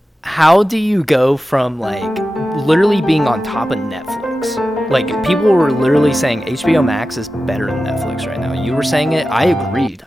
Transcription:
1.82 G3 G4 G5
2.02 A3 A4 A5
2.16 G3 G4 G5
2.36 A3 A4 A5
2.70 A#3 A#4 A#5
2.84 A3 A4 A5
3.03 G3 G4 G5
3.19 A3 A4 A5
3.54 C4 C5 C6
4.08 A#3 A#4 A#5
4.23 C4 C5 C6
4.42 A#3 A#4 A#5
4.57 A3 A4 A5
4.76 A#3 A#4 A#5
4.91 C4 C5 C6
5.10 A3 A4 A5
5.26 D4 D5 D6
5.45 C4 C5 C6
5.60 A3 A4 A5
5.80 C4 C5 C6
5.94 F2 A3 C4 F4
6.64 F2 A3 C4 F4
7.33 F1 F2
7.68 C1 C2 C5
7.88 E5
8.02 A3 C4 F4 F5
8.23 D5
8.36 F1 F2 E5
8.57 F5
8.71 C3 E5
8.92 G5
9.06 A#3 C4 G4 E5
9.26 F5
9.40 G2 G5
9.61 F5
9.75 A#3 C4 G4 G5

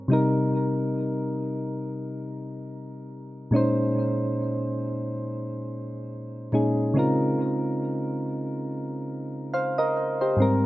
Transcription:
0.08 C3 G3 D#4
0.13 A#4
3.51 A#2 G#3 C#4 D#4
3.56 C5
6.52 A#2 G#3 C#4 D#4 G#4
6.94 C#3 G#3 C4 D#4 F4
6.99 A#4
9.54 C5 F5
9.78 A#4 D#5
10.21 G4 C5
10.37 G#2 G3 C4
10.42 A#4

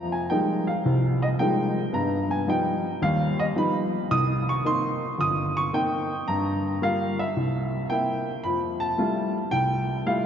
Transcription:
Already playing: F2 F3 A#5
0.12 G#5
0.30 F3 G3 G#3 A#3 D#4 G5
0.67 F5
0.85 C2 C3
1.22 D#5
1.39 F3 G3 G#3 A#3 D#4 G5
1.93 G2 B3 A#5
2.31 G#5
2.47 F3 G3 B3 D#4 G5
3.02 D#2 G3 F5
3.39 D#5
3.55 F3 G3 B3 D#4 B5
4.11 C2 D#6
4.49 C#6
4.64 A#3 C4 D#4 C6
5.18 G1 D#6
5.57 C#6
5.73 A#3 C4 D#4 G5
6.28 G2 A#5
6.82 G3 A#3 F4 F5
7.19 E5
7.36 C2
7.90 A#3 C4 E4 G5
8.44 F2 B5
8.80 A5
8.98 G3 A3 E4 F4
9.51 C2 G5
10.06 G3 A3 E4 F4 F5

